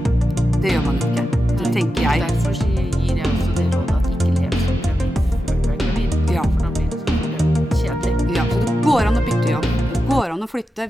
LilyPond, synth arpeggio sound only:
\new Staff \with { instrumentName = "Synth arpeggio sound" } { \time 4/4 \key bes \major \tempo 4 = 94 bes16 d'16 f'16 d'16 bes16 d'16 f'16 d'16 bes16 d'16 f'16 d'16 bes16 d'16 f'16 d'16 | a16 c'16 f'16 c'16 a16 c'16 f'16 c'16 a16 c'16 f'16 c'16 a16 c'16 f'16 c'16 | g16 bes16 ees'16 bes16 g16 bes16 ees'16 bes16 g16 bes16 ees'16 bes16 g16 bes16 ees'16 bes16 | bes16 d'16 f'16 d'16 bes16 f'16 f'16 d'16 bes16 d'16 f'16 d'16 bes16 f'16 f'16 d'16 | }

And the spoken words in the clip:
Det gjør man jo ikke. Det Nei, tenker jeg. Og derfor gir jeg også det rådet at ikke lev som gravid før du er gravid. Ja. For da blir det så fordømt kjedelig. Ja, så det går an å bytte jobb. Det går an å flytte.